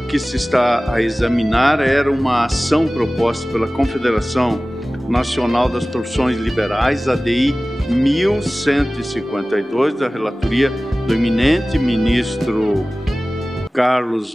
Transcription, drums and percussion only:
0.03 closed hi-hat
0.22 closed hi-hat
0.37 kick, closed hi-hat
0.53 snare, closed hi-hat
0.70 closed hi-hat
0.86 kick, closed hi-hat
1.02 closed hi-hat
1.19 kick, closed hi-hat
1.37 closed hi-hat
1.53 kick, closed hi-hat
1.70 closed hi-hat
1.86 snare, closed hi-hat
2.19 closed hi-hat
2.36 closed hi-hat
2.51 kick, closed hi-hat
2.85 closed hi-hat
3.01 closed hi-hat
3.17 snare, closed hi-hat
3.50 closed hi-hat
3.67 closed hi-hat
3.83 kick, closed hi-hat
4.02 snare
4.17 kick, closed hi-hat
4.33 closed hi-hat
4.50 snare, closed hi-hat
4.84 closed hi-hat
5.00 closed hi-hat
5.16 kick, closed hi-hat
5.32 closed hi-hat
5.49 closed hi-hat
5.65 kick, closed hi-hat
5.81 snare, closed hi-hat
5.98 closed hi-hat
6.14 kick, closed hi-hat
6.30 closed hi-hat
6.47 kick, closed hi-hat
6.64 snare
6.81 kick, closed hi-hat
6.98 closed hi-hat
7.14 snare, closed hi-hat
7.47 closed hi-hat
7.64 closed hi-hat
7.80 kick, closed hi-hat
8.13 closed hi-hat
8.29 closed hi-hat
8.45 snare, closed hi-hat
8.78 kick, closed hi-hat
8.94 closed hi-hat
10.43 kick, crash
10.77 closed hi-hat
10.92 kick, closed hi-hat
11.08 snare, clap, closed hi-hat
11.41 kick, closed hi-hat
11.57 closed hi-hat
11.74 kick, closed hi-hat
11.92 snare
12.08 kick, closed hi-hat
12.25 closed hi-hat
12.41 snare, clap, closed hi-hat
12.76 closed hi-hat
12.91 closed hi-hat
13.07 kick, closed hi-hat
13.41 closed hi-hat
13.57 closed hi-hat

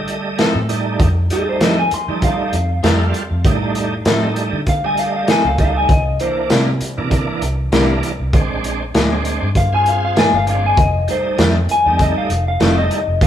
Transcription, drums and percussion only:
0.08 closed hi-hat
0.39 snare, closed hi-hat
0.69 closed hi-hat
1.00 kick, closed hi-hat
1.30 closed hi-hat
1.61 snare, closed hi-hat
1.91 closed hi-hat
2.22 kick, closed hi-hat
2.53 closed hi-hat
2.84 snare, closed hi-hat
3.14 closed hi-hat
3.44 kick, closed hi-hat
3.75 closed hi-hat
4.05 snare, closed hi-hat
4.36 closed hi-hat
4.67 kick, closed hi-hat
4.97 closed hi-hat
5.28 snare, closed hi-hat
5.58 kick, closed hi-hat
5.89 kick, closed hi-hat
6.20 closed hi-hat
6.50 snare, closed hi-hat
6.81 closed hi-hat
7.11 kick, closed hi-hat
7.42 closed hi-hat
7.72 snare, closed hi-hat
8.03 closed hi-hat
8.33 kick, closed hi-hat
8.64 closed hi-hat
8.95 snare, closed hi-hat
9.25 closed hi-hat
9.55 kick, closed hi-hat
9.86 closed hi-hat
10.17 snare, closed hi-hat
10.47 closed hi-hat
10.77 kick, closed hi-hat
11.08 closed hi-hat
11.38 snare, closed hi-hat
11.69 closed hi-hat
11.99 kick, closed hi-hat
12.30 closed hi-hat
12.60 snare, closed hi-hat
12.91 closed hi-hat
13.21 kick, closed hi-hat

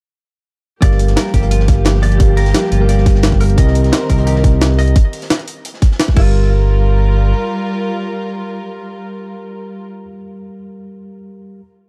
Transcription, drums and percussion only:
0.82 kick, closed hi-hat
0.91 snare
0.99 closed hi-hat
1.08 snare, closed hi-hat
1.16 snare, closed hi-hat
1.26 snare
1.34 kick, snare, closed hi-hat
1.43 closed hi-hat
1.51 closed hi-hat
1.60 snare
1.68 kick, snare, closed hi-hat
1.85 snare, closed hi-hat
1.95 snare
2.03 closed hi-hat, open hi-hat
2.12 closed hi-hat
2.20 kick, closed hi-hat
2.37 closed hi-hat, open hi-hat
2.46 snare, closed hi-hat
2.54 snare, closed hi-hat
2.64 snare
2.72 closed hi-hat
2.89 closed hi-hat
2.98 snare
3.06 kick, snare, closed hi-hat
3.15 snare
3.23 snare, closed hi-hat
3.32 kick, snare
3.40 closed hi-hat, open hi-hat
3.50 closed hi-hat
3.58 kick, closed hi-hat
3.68 snare
3.75 closed hi-hat
3.84 snare, closed hi-hat
3.93 snare, closed hi-hat
4.01 snare
4.09 kick, snare, closed hi-hat
4.18 closed hi-hat
4.27 closed hi-hat
4.36 snare
4.44 kick, snare, closed hi-hat
4.61 snare, closed hi-hat
4.71 snare
4.79 closed hi-hat, open hi-hat
4.88 closed hi-hat
4.96 kick, closed hi-hat
5.13 closed hi-hat, open hi-hat
5.22 snare, closed hi-hat
5.30 snare, closed hi-hat
5.39 snare, closed hi-hat
5.48 closed hi-hat
5.65 closed hi-hat
5.74 snare
5.82 kick, snare, closed hi-hat
5.92 snare
6.00 snare, closed hi-hat
6.08 kick, snare
6.17 kick, crash

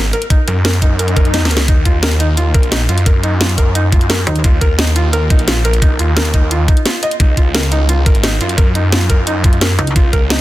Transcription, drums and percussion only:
0.13 closed hi-hat
0.22 closed hi-hat
0.30 kick, closed hi-hat
0.48 closed hi-hat
0.65 snare, closed hi-hat
0.73 closed hi-hat
0.82 kick, closed hi-hat
0.99 closed hi-hat
1.08 closed hi-hat
1.16 kick, closed hi-hat
1.25 closed hi-hat
1.34 snare, closed hi-hat
1.45 snare
1.51 closed hi-hat
1.57 snare, closed hi-hat
1.68 kick, closed hi-hat
1.85 kick, closed hi-hat
2.03 snare, closed hi-hat
2.11 closed hi-hat
2.20 closed hi-hat
2.37 closed hi-hat
2.54 kick, closed hi-hat
2.63 closed hi-hat
2.72 snare, closed hi-hat
2.89 closed hi-hat
2.98 closed hi-hat
3.06 kick, closed hi-hat
3.23 closed hi-hat
3.41 snare, closed hi-hat
3.49 closed hi-hat
3.58 kick, closed hi-hat
3.75 closed hi-hat
3.92 kick, closed hi-hat
4.01 closed hi-hat
4.10 snare, closed hi-hat
4.27 closed hi-hat
4.36 closed hi-hat
4.44 kick, closed hi-hat
4.61 kick, closed hi-hat
4.79 snare, closed hi-hat
4.87 closed hi-hat
4.96 closed hi-hat
5.13 closed hi-hat
5.30 kick, closed hi-hat
5.39 closed hi-hat
5.48 snare, closed hi-hat
5.65 closed hi-hat
5.73 closed hi-hat
5.82 kick, closed hi-hat
5.99 closed hi-hat
6.17 snare, closed hi-hat
6.25 closed hi-hat
6.34 kick, closed hi-hat
6.51 closed hi-hat
6.68 kick, closed hi-hat
6.77 closed hi-hat
6.86 snare, closed hi-hat
7.03 closed hi-hat
7.11 closed hi-hat
7.20 kick, closed hi-hat
7.37 kick, closed hi-hat
7.54 snare, closed hi-hat
7.63 closed hi-hat
7.72 closed hi-hat
7.89 closed hi-hat
8.06 kick, closed hi-hat
8.15 closed hi-hat
8.23 snare, closed hi-hat
8.41 closed hi-hat
8.49 closed hi-hat
8.58 kick, closed hi-hat
8.75 closed hi-hat
8.92 snare, closed hi-hat
9.01 closed hi-hat
9.10 kick, closed hi-hat
9.27 closed hi-hat
9.44 kick, closed hi-hat
9.53 closed hi-hat
9.61 snare, closed hi-hat
9.79 closed hi-hat
9.87 closed hi-hat
9.96 kick, closed hi-hat
10.13 kick, closed hi-hat
10.30 snare, closed hi-hat

